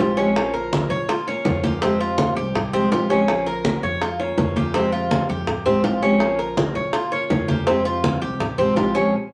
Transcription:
0.00 A#1 F3 G#3 C4 F4 G4, high bongo, low bongo, high conga
0.17 F3 G#3 C4 C#4 G4, high bongo, high conga
0.36 F3 A#3 C#4 F4, high bongo, high conga
0.54 A#4, high bongo, high conga
0.73 high bongo, high conga
0.90 A#2 C#5, high bongo, high conga
1.09 F4, muted nylon-string guitar stroke, high bongo, high conga
1.27 A#3 C#4 F4 C#5, high conga
1.45 F2 F3 A#3 C#4 F4, high bongo, low bongo, high conga
1.64 A#3 C#4 F4 G4, high bongo, high conga
1.81 C3 F3 G#3 C4 G4, high bongo, high conga
2.00 F4, high bongo, high conga
2.18 high bongo, high conga
2.36 C2 G4, high bongo, high conga
2.55 muted nylon-string guitar stroke, high bongo, high conga, low conga
2.73 F3 G#3 C4 G4, high conga
2.91 A#1 F3 G#3 C4 F4 G4, high bongo, low bongo, high conga
3.10 F3 G#3 C4 C#4 G4, high bongo, high conga
3.28 F3 A#3 C#4 F4, high bongo, high conga
3.46 A#4, high bongo, high conga
3.65 high bongo, high conga
3.83 F2 C#5, high bongo, high conga
4.02 F4, muted nylon-string guitar stroke, high bongo, high conga
4.20 A#3 C#4 F4 C#5, high conga
4.37 F2 F3 A#3 C#4 F4, high bongo, low bongo, high conga
4.56 A#3 C#4 F4 G4, high bongo, high conga
4.74 C3 F3 G#3 C4 G4, high bongo, high conga
4.92 F4, high bongo, high conga
5.11 high bongo, high conga
5.29 F2 G4, high bongo, high conga
5.47 muted nylon-string guitar stroke, high bongo, high conga, low conga
5.66 F3 G#3 C4 G4, high conga, low conga
5.84 A#1 F3 G#3 C4 F4 G4, high bongo, low bongo, high conga
6.02 F3 G#3 C4 C#4 G4, high bongo, high conga
6.20 F3 A#3 C#4 F4, high bongo, high conga
6.39 A#4, high bongo, high conga
6.57 high bongo, high conga
6.75 A#2 C#5, high bongo, high conga
6.93 F4, muted nylon-string guitar stroke, high bongo, high conga
7.12 A#3 C#4 F4 C#5, high conga
7.30 F2 F3 A#3 C#4 F4, high bongo, low bongo, high conga
7.48 A#3 C#4 F4 G4, high bongo, high conga
7.67 C3 F3 G#3 C4 G4, high bongo, high conga
7.85 F4, high bongo, high conga
8.04 high bongo, high conga
8.22 C2 G4, high bongo, high conga
8.40 muted nylon-string guitar stroke, high bongo, high conga, low conga
8.58 F3 G#3 C4 G4, high conga, low conga
8.76 A#1 F3 G#3 C4 F4 G4, high bongo, low bongo, high conga
8.95 F3 G#3 C4 C#4 G4, high bongo, high conga

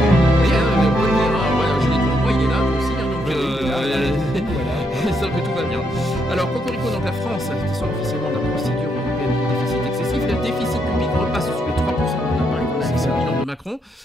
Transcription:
Already playing: D2 B2 F3 F4 G#4 D5
0.01 G#3 G#5
0.10 C2 C3 E3 C4 E4 G4 C5 E5
0.32 E4
0.53 B1 C5
0.74 G3 G5
0.94 A1 A2 A3 C4 E4 G4 C5 A5
1.16 G4 C5
1.36 G1 G2 F3 B3 F4 G4 D5 B5
1.60 G4 D5
1.80 C2 C3 E3 B3 E4 G4 E5 B5
2.27 C4 E4 G4 E5 C6
2.51 G4
2.74 G3
2.97 E4
3.20 E5
3.43 G4
3.63 C2 C3 G3 E4 G4 C5 E5
3.86 E4
3.95 C2 E4
4.05 C2 E4 C5
4.16 C2 E4
4.26 C2 E4 G5
4.47 D2 D3 B3 F4 B4 F5
4.58 D2 F4
4.69 D2 F4
4.78 D2 F4
4.90 B4
5.00 D2 F4
5.09 D2 F4 G5
5.21 D2 F4
5.31 E1 E2 E3 C4 E4 C5
5.53 E4
5.62 E2 E4
5.73 E1 E2 E4 C5
5.83 E2 E4
5.94 E1 E2 E4
6.15 E1 E2 E3 E4 E5
6.26 E2 E4
6.36 E1 E2 E4
6.47 E2 E4
6.58 C5
6.67 E2 E4
6.77 E1 E2 E4 G5
6.87 E2 E4
6.98 G1 G2 G3 B3 D4 G4 B4 D5
7.20 D4
7.29 G2 D4
7.40 G1 G2 D4 B4
7.50 G2 D4
7.61 G1 G2 D4 G5
7.80 A1 A2 F#3 D4 F#4 C5
7.92 A2 D4
8.03 A1 A2 D4
8.12 A2 D4
8.24 C5
8.34 A2 D4
8.43 A1 A2 D4 F#5
8.54 A2 D4
8.63 B1 B2 G3 D4 G4 B4
8.86 D4
8.96 B2 D4
9.06 B1 B2 D4 B4
9.16 B2 D4
9.27 B1 B2 D4 G5
9.47 B1 B2 D4
9.58 B2 D4
9.68 B1 B2 D4
9.79 B2 D4
9.89 B4
9.99 B2 D4
10.10 B1 B2 D4 G5
10.20 B2 D4
10.30 D#2 D#3 F#3 B3 F#4 D#5 F#5
10.51 B3 B5
10.61 D#2 B3
10.72 D#2 G#3 B3 B4 C#5
10.83 D#2 B3
10.93 D#2 B3 B4 F#5
11.13 D#2 D#3 F#3 B3 D#5
11.25 D#2 B3
11.34 D#2 A3 B3
11.45 D#2 B3
11.54 G#3 B4 C#5 B5
11.67 D#2 B3
11.76 D#2 B3 B4 F#5
11.87 D#2 B3
11.96 D#2 D#3 F#3 A3 B3 A4 B4 G#5
12.18 A3 D#5
12.30 D#2 B3
12.39 D#2 A3 B3 B4 C#5 F#5
12.50 D#2 B3
12.59 D#2 B3 B4 F#5
12.81 E1 E2 E3 G#3 B3 E4 G#4 B4 G#5
12.93 E2 B3
13.03 E1 E2 F#3 B3 E4
13.14 E2 B3
13.23 E3 G#4
13.35 E2 B3

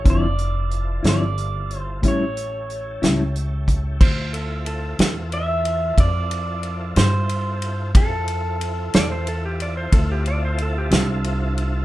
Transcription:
0.04 F1 D3 F3 C4 E4 F4 A4, kick, closed hi-hat
0.10 D5
0.38 closed hi-hat
0.71 closed hi-hat
1.03 G1 D3 F3 C4 E4, snare, closed hi-hat
1.09 D5
1.38 closed hi-hat
1.70 closed hi-hat
1.79 C5
2.02 A1 A2 G3 C#4 E4 G4 A4, kick, closed hi-hat
2.08 C#5
2.37 closed hi-hat
2.70 closed hi-hat
3.02 C#2 A2 G3 C#4 E4, snare, closed hi-hat
3.36 closed hi-hat
3.68 kick, closed hi-hat
4.00 D2 C4 E4 F4 A4 C5, kick, crash
4.33 A4, ride
4.66 A4, ride
4.99 E2, snare, ride
5.32 E5, ride
5.65 ride
5.98 F2 D5, kick, ride
6.31 ride
6.63 ride
6.96 G2 C5, snare, ride
7.29 ride
7.62 ride
7.95 F2 C4 E4 F4 A4, kick, ride
8.28 ride
8.61 ride
8.94 E2 D5, snare, ride
9.12 C5
9.27 A4, ride
9.45 G4
9.60 D5, ride
9.77 C5
9.92 D2 A4, kick, ride
10.12 G4
10.26 D5, ride
10.45 C5
10.58 ride
10.62 A4
10.78 G4
10.91 C2, snare, ride
10.95 D4
11.24 ride
11.58 ride

